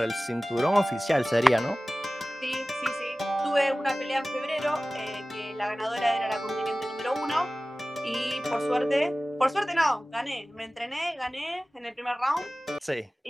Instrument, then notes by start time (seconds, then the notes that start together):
guzheng
Already playing: C5 D5 F5
0.10 G5
0.42 F5
0.57 G3 G5
0.76 F5
1.09 D5
1.25 A4
1.42 A4
1.58 C5
1.88 D5
2.04 C5
2.21 C5
2.53 C5
2.69 D5
2.86 C5
3.19 G3 G4
3.39 D4
3.89 C5
4.25 D5
4.58 C3 C5
4.68 C5
4.75 C5
4.83 C5
4.91 C5
4.99 C5
5.07 C5
5.14 C5
5.30 A4
5.96 G3 G4
6.32 A4
6.49 G4
6.66 A4
6.82 A4
6.99 G4
7.16 A4
7.29 C3 C5
7.79 D5
7.96 D5
8.14 C5
8.31 D5
8.44 D3 D5
12.37 C5
12.67 D3 D5